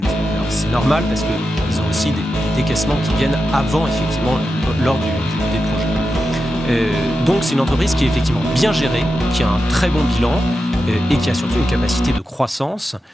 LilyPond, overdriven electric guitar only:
\new Staff \with { instrumentName = "Overdriven electric guitar" } { \time 4/4 \key a \major \tempo 4 = 79 <a, e a cis' e'>16 <a cis' e'>8. <a, e a cis' e'>8 <e a cis' e'>8. <a cis' e'>16 <e a cis' e'>8 <a, e a cis' e'>8 <e a cis' e'>16 <a cis' e'>16 | <a, e a cis' e'>16 <a cis' e'>8. <a, e a cis' e'>8 <e a cis' e'>8. <a cis' e'>16 <e a cis' e'>8 <a, e a cis' e'>8 <e a cis' e'>16 <a cis' e'>16 | <e, b, e g b e'>16 <e g b e'>8. <e, b, e g b e'>8 <e g b e'>8. <e g b e'>16 <e g b e'>8 <e, b, e g b e'>8 <e g b e'>16 <e g b e'>16 | <b, fis b d' fis'>16 <b d' fis'>8. <b, fis b d' fis'>8 <fis b d' fis'>8. <b d' fis'>16 <fis b d' fis'>8 <b, fis b d' fis'>8 <fis b d' fis'>16 <b d' fis'>16 | }